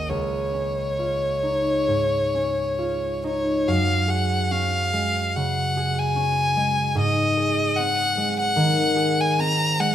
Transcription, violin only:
Already playing: D#5
0.10 C#5
3.26 C#5
3.69 F5
4.10 F#5
4.51 F5
5.36 F#5
5.99 G#5
6.99 D#5
7.76 F#5
8.40 F#5
9.21 G#5
9.40 A#5
9.81 F#5

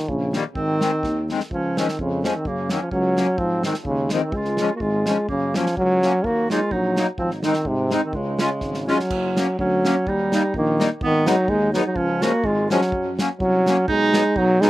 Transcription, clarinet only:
0.55 C4
1.52 C#4
1.78 C4
2.00 G#3
2.21 C#4 D#4
2.34 C4
2.46 A#3
2.70 C4
2.81 C#4
2.91 C#4
3.38 C4
3.66 C4
3.87 G#3
4.15 C#4
4.23 C4
4.36 F4
4.76 F#4
4.81 F4
5.28 A#3
5.56 C#4
5.78 C#4
6.26 F#4
6.51 F4
6.71 D#4
7.19 C4
7.43 C4
7.66 G#3
8.04 C4
8.14 G#3
8.87 C#4
9.60 C#4
10.08 D#4
10.57 A#3
11.02 B3
11.29 D#4
11.49 D#4
11.74 D#4
11.86 D#4
11.96 C#4
12.23 F#4
12.47 F4
12.71 C#4
13.41 C#4
13.88 D#4
14.36 D#4
14.63 C#4

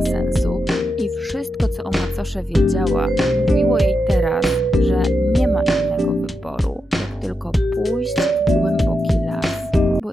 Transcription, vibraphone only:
0.06 C5
0.68 A#4
2.56 G4
2.87 B4
3.07 C5
3.51 D5
3.81 C5
4.12 B4
4.74 A#4
5.05 C5
5.37 D5
7.56 G4
7.86 B4
8.06 C#5
8.17 D5
8.48 E5
9.72 D#5

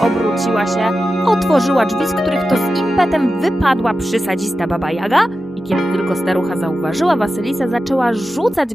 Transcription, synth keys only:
Already playing: D#5 F#5
0.02 F#3 C#4 F4 F#4 A#4
2.00 A#4 C#5
2.18 D#5
2.36 C#5 F5
2.52 F#3 C#4 F4 G#4 A#4
5.72 F#3 C#4 F4
5.77 G#4 A#4

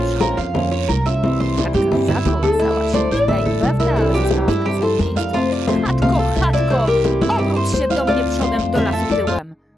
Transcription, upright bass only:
Already playing: A#1
0.38 F2
0.89 C2
1.74 G2
2.25 D2
3.11 A1
3.63 C2
4.48 G2
4.99 F2
5.85 C2
6.36 C2
7.22 G2
7.73 D2
8.58 F2
9.09 F2

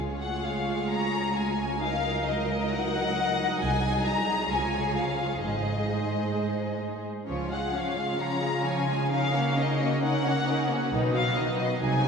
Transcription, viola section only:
Already playing: G#3 F4
1.80 F#3 D#4
4.51 F3 F4
5.42 G#3 D#4
7.28 F3 C#4
7.51 G#3 F4
7.74 F3 C#4
7.97 G#3 F4
8.20 F3 C#4
8.43 G#3 F4
8.66 F3 C#4
8.89 G#3 F4
9.12 C#4 D#4
9.35 A#3 C#4
9.58 C#4 D#4
9.81 A#3 C#4
10.03 C#4 D#4
10.26 A#3 C#4
10.48 C#4 D#4
10.71 A#3 C#4
10.92 D#3 D#4
11.15 F#3 B3
11.37 D#3 D#4
11.59 F#3 B3
11.81 F#3 D#4
12.04 G#3 C4

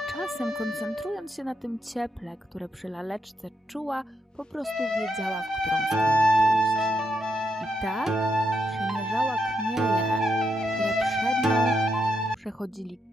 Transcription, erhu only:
Already playing: D5
0.39 D5
4.65 E5
5.08 G5
5.50 G5
5.94 A5
6.78 E5
6.99 D5
7.21 E5
7.63 G5
7.87 A5
8.07 A5
8.52 G5
8.74 G5
8.89 C6
8.95 A5
9.38 G5
9.59 A5
9.80 A5
10.22 G5
10.41 E5
10.61 E5
11.01 G5
11.45 A5
11.50 G5
11.56 A5
11.66 G5
11.87 A5
12.28 A5

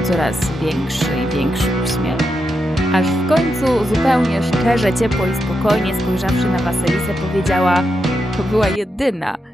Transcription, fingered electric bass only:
Already playing: B1
0.43 C2
1.02 B1
1.61 B1
2.19 D#2
2.78 F#2
3.36 B1
3.95 E2
4.52 B1
5.11 C2
5.70 B1
6.29 B1
6.87 D#2
7.46 F#2
8.05 B1
8.63 E2

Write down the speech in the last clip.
coraz większy i większy uśmiech, aż w końcu zupełnie szczerze, ciepło i spokojnie spojrzawszy na Wasylisę powiedziała to była jedyna